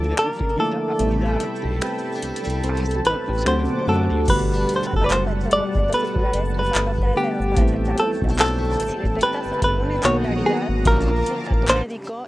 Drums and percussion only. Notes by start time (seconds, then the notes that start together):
0.17 finger snap, closed hi-hat
0.40 kick
0.99 closed hi-hat
1.40 closed hi-hat
1.81 finger snap, closed hi-hat
2.22 closed hi-hat
2.36 closed hi-hat
2.50 closed hi-hat
2.64 closed hi-hat
2.77 closed hi-hat
2.91 closed hi-hat
3.05 closed hi-hat
3.46 finger snap, closed hi-hat
4.28 kick, closed hi-hat, crash
4.69 closed hi-hat
4.93 kick
5.10 clap, closed hi-hat
5.51 closed hi-hat
5.75 kick
5.93 closed hi-hat
6.16 kick
6.33 closed hi-hat
6.75 clap, closed hi-hat
6.98 kick
7.57 kick, closed hi-hat
7.98 closed hi-hat
8.22 kick
8.39 clap, closed hi-hat
8.80 closed hi-hat
9.04 kick
9.21 closed hi-hat
9.62 kick, closed hi-hat
10.03 clap, closed hi-hat
10.85 kick, closed hi-hat
11.26 closed hi-hat
11.51 kick
11.68 clap, closed hi-hat